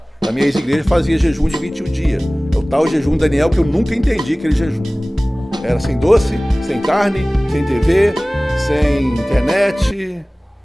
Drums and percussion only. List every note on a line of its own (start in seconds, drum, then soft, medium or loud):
0.22 snare medium
0.40 snare medium
0.55 snare medium
0.72 mid tom medium
0.87 kick medium
0.87 closed hi-hat medium
1.21 kick medium
1.21 closed hi-hat medium
1.38 closed hi-hat soft
1.53 cross-stick loud
1.53 closed hi-hat medium
1.85 closed hi-hat medium
2.05 kick medium
2.19 closed hi-hat medium
2.52 kick medium
2.52 closed hi-hat medium
2.86 cross-stick medium
2.86 closed hi-hat medium
3.19 closed hi-hat medium
3.52 kick loud
3.52 closed hi-hat medium
3.71 cross-stick soft
3.86 closed hi-hat medium
4.03 kick medium
4.03 closed hi-hat soft
4.18 cross-stick loud
4.18 closed hi-hat medium
4.51 kick medium
4.51 closed hi-hat medium
4.85 closed hi-hat medium
5.02 closed hi-hat soft
5.18 kick medium
5.18 closed hi-hat medium
5.52 snare soft
5.69 high tom medium
5.84 mid tom medium
6.02 floor tom medium
6.17 kick loud
6.17 crash medium
6.50 kick medium
6.50 closed hi-hat medium
6.68 closed hi-hat soft
6.83 cross-stick loud
6.83 closed hi-hat medium
7.16 open hi-hat soft
7.35 kick medium
7.49 closed hi-hat medium
7.67 closed hi-hat soft
7.82 kick medium
7.82 closed hi-hat medium
8.16 cross-stick loud
8.16 closed hi-hat medium
8.49 closed hi-hat medium
8.82 kick medium
8.82 closed hi-hat medium
9.16 closed hi-hat medium
9.33 kick medium
9.48 cross-stick loud
9.48 closed hi-hat medium
9.81 kick medium
9.81 closed hi-hat medium